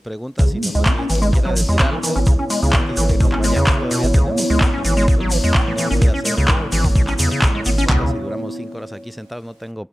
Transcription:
0.39 sub bass C#2, acid bass C#3, analog synth pad B3 E4 C#5, kick, shaker
0.52 acid bass B3
0.63 acid bass E3, open hi-hat, shaker
0.75 sub bass C#2, acid bass G#3, shaker
0.86 acid bass C#4, kick, clap, shaker
0.98 acid bass C#4
1.09 sub bass G#1, acid bass E3, open hi-hat, shaker
1.22 acid bass G#3, shaker
1.33 acid bass C#3, kick, shaker
1.45 acid bass F#3
1.56 acid bass E3, open hi-hat, shaker
1.69 sub bass E2, acid bass G#3, shaker
1.79 acid bass C#4, kick, clap, shaker
1.92 acid bass E3
2.03 acid bass E3, open hi-hat, shaker
2.15 sub bass G#1, acid bass C#4, shaker
2.26 sub bass C#2, acid bass C#3, kick, shaker
2.39 acid bass C#4
2.50 acid bass G#3, open hi-hat, shaker
2.62 sub bass C#2, acid bass C#3, shaker
2.73 acid bass E3, kick, clap, shaker
2.86 acid bass C#3
2.97 sub bass G#1, acid bass E3, open hi-hat, shaker
3.09 acid bass C#3, kick, shaker
3.20 acid bass B2, kick, shaker
3.32 acid bass C#4, clap
3.44 acid bass G#3, open hi-hat, shaker
3.56 sub bass E2, acid bass C#3, shaker
3.67 acid bass C#3, kick, clap, shaker
3.80 acid bass E3
3.91 acid bass B2, open hi-hat, shaker
4.03 sub bass G#1, acid bass C#3, shaker
4.14 sub bass C#2, acid bass C#3, kick, shaker
4.27 acid bass B3
4.38 acid bass E3, open hi-hat, shaker
4.50 sub bass C#2, acid bass G#3, shaker
4.61 acid bass C#4, kick, clap, shaker
4.74 acid bass C#4
4.85 sub bass G#1, acid bass E3, open hi-hat, shaker
4.97 acid bass G#3, shaker
5.08 acid bass C#3, kick, shaker
5.20 acid bass F#3
5.31 acid bass E3, open hi-hat, shaker
5.44 sub bass E2, acid bass G#3, shaker
5.54 acid bass C#4, kick, clap, shaker
5.67 acid bass E3
5.78 acid bass E3, open hi-hat, shaker
5.91 sub bass G#1, acid bass C#4, shaker
6.02 sub bass C#2, acid bass C#3, kick, shaker
6.14 acid bass C#4
6.25 acid bass G#3, open hi-hat, shaker
6.37 sub bass C#2, acid bass C#3, shaker
6.48 acid bass E3, kick, clap, shaker
6.61 acid bass C#3
6.72 sub bass G#1, acid bass E3, open hi-hat, shaker
6.84 acid bass C#3, kick, shaker
6.95 sub bass G#1, acid bass B2, kick, shaker
7.07 acid bass C#4, clap, shaker
7.19 sub bass E2, acid bass C#3, open hi-hat, shaker
7.31 acid bass C#3, shaker
7.42 acid bass C#3, kick, clap, shaker
7.55 acid bass G#3
7.65 sub bass G#1, acid bass B3, open hi-hat, shaker
7.78 acid bass C#4, shaker
7.89 sub bass C#2, acid bass C#3, analog synth pad B3 E4 C#5, kick, clap, floor tom

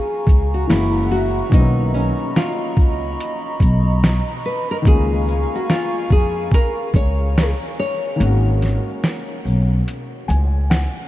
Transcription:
Already playing: upright piano F3 A#3 C#4 D#4 G#4, nylon-string guitar G#4, analog synth pad F5 G#5 A#5 C#6
0.27 upright bass C#2, kick, closed hi-hat, shaker
0.54 nylon-string guitar F#4
0.67 upright bass F#1, upright piano E3 G#3 A#3 C#4, nylon-string guitar E4, analog synth pad E5 F#5, snare
0.71 upright piano F#4, finger snap, closed hi-hat
1.11 nylon-string guitar F#4, shaker
1.49 upright bass B1, upright piano D#3 A#3, analog synth pad D#5 B5, kick
1.53 upright piano B3 C#4, nylon-string guitar D#4, closed hi-hat
1.58 upright piano F#3
1.94 nylon-string guitar C#4, shaker
2.36 nylon-string guitar F4, finger snap, snare, closed hi-hat
2.77 upright bass C#2, kick, shaker
3.20 closed hi-hat
3.60 upright bass B1, kick, closed hi-hat, shaker
4.04 finger snap, snare, closed hi-hat
4.45 nylon-string guitar B4, shaker
4.71 nylon-string guitar A#4
4.82 upright piano D#3 G#3, analog synth pad F5 G#5 C#6, kick
4.86 upright bass C#2, upright piano A#3 C#4, nylon-string guitar G#4, closed hi-hat
4.90 upright piano F4
5.28 shaker
5.55 nylon-string guitar F#4
5.70 nylon-string guitar F4, finger snap, snare, closed hi-hat
6.10 upright bass F2, nylon-string guitar G#4, kick, shaker
6.51 nylon-string guitar A#4, kick, closed hi-hat
6.94 upright bass C#2, nylon-string guitar C#5, kick, closed hi-hat, shaker
7.38 nylon-string guitar G#4, finger snap, snare, closed hi-hat
7.79 nylon-string guitar C#5, shaker
8.16 upright piano D#3 G#3
8.20 upright bass G#1, upright piano A#3 C#4, closed hi-hat
8.25 upright piano F#4
8.62 snare, closed hi-hat, shaker
9.04 finger snap, snare, closed hi-hat
9.45 upright bass B1, shaker
9.88 closed hi-hat
10.28 upright bass C#2, upright piano G#5, closed hi-hat, shaker
10.70 upright piano F#5, finger snap, snare, closed hi-hat

